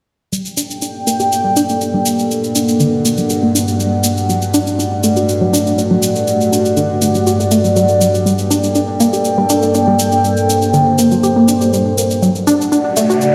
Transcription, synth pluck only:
0.32 G3
0.57 D4
0.82 D4
1.07 A#3
1.20 G4
1.44 G3
1.57 D4
1.69 A#3
1.81 D4
1.94 G3
2.56 D4
2.80 D3
3.05 A#3
3.18 F#3
3.30 G4
3.43 A#3
3.55 D4
3.68 G3
3.80 G3
4.05 A#3
4.29 F#3
4.54 D4
4.79 D4
5.04 A3
5.17 F#4
5.41 F#3
5.53 D4
5.66 A3
5.78 D4
5.91 F#3
6.52 D4
6.77 D3
7.02 A3
7.15 F#3
7.27 F#4
7.40 A3
7.52 A3
7.65 F#3
7.76 F#3
7.89 A3
8.01 F#3
8.26 G3
8.51 D4
8.75 D4
9.00 A#3
9.13 G4
9.38 G3
9.50 D4
9.63 A#3
9.75 D4
9.88 G3
10.49 D4
10.74 D3
10.99 A#3
11.12 F#3
11.23 G4
11.36 A#3
11.48 D4
11.61 G3
11.73 G3
11.98 A#3
12.22 F#3
12.47 D4
12.72 D4
12.97 A3
13.10 F#4

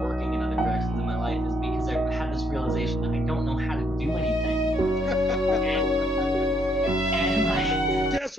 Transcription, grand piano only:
Already playing: B1 F#2 D#4 F#4 C#5 D#5 F#5
0.22 D#4
0.58 A#1 F#5
0.93 A#2
1.27 D#4
1.62 F#4
1.95 D#5
2.31 D#4
2.67 A#1 A#4
3.02 A#2
3.37 D#4
3.74 F#4
4.09 D#5
4.44 D#4
4.79 F#2
5.15 C#4
5.48 D#4
5.81 C#4
6.17 C#3
6.52 C#4
6.87 F#2
7.21 C#3
7.55 D#3
7.89 C#4

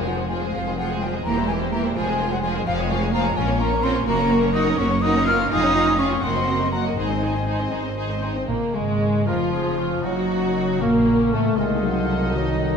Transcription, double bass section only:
Already playing: F1
0.53 F1
1.24 E1
1.96 F1
2.66 F1
3.36 A#1
4.06 F#1
4.78 F#1
5.51 F1
6.23 F#1
6.97 G#1
7.71 G#1
8.49 A#1
8.74 G#1
9.26 F1
10.04 F#1
10.81 A#1
11.33 A1
11.57 C2

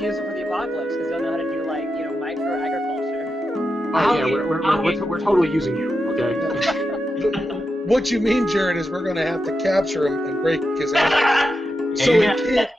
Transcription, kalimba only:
0.00 C#4 G#4
0.18 C#4
0.46 G#4
0.60 C#4
0.90 E4
1.05 C#4
1.19 C#4 E4
1.49 C#4
1.64 D#4
1.94 C#4
2.10 G#4
2.37 C#4
2.53 G#4
2.84 C#4
2.98 G#4
3.27 C#4
3.42 E4
3.55 G#3 B3
3.84 D#4
4.00 C#4
4.30 D#4
4.44 C#4
4.72 G#3 G#4
4.88 C#4
5.17 G#4
5.31 C#4
5.61 D#4
5.76 B3
5.90 C#4 E4
6.20 C#4
6.35 D#4
6.64 C#4
6.79 G#4
7.07 C#4
7.24 G#4
7.53 C#4
7.68 G#4
7.96 C#4
8.12 E4
8.26 C#4
8.55 G#4
8.85 C#4
9.00 E4
9.31 C#4
9.44 C#4 G#4
9.60 C#4
9.73 C#4
9.89 G#4
10.03 C#4
10.19 C#4
10.32 E4
10.47 C#4
10.62 C#4 G#4
10.92 C#4
11.07 G#4
11.22 C#4
11.50 E4
11.66 C#4
11.79 C#4 G#4
12.08 C#4
12.25 D#4
12.38 C#4

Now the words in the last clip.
useful for the apocalypse because you'll know how to do like you know micro agriculture. Oh I'll- yeah, we're, we're, we're, we're, we're totally using you. Okay. what you mean, Jared, is we're going to have to capture him and break his ankle. Yeah, so he can't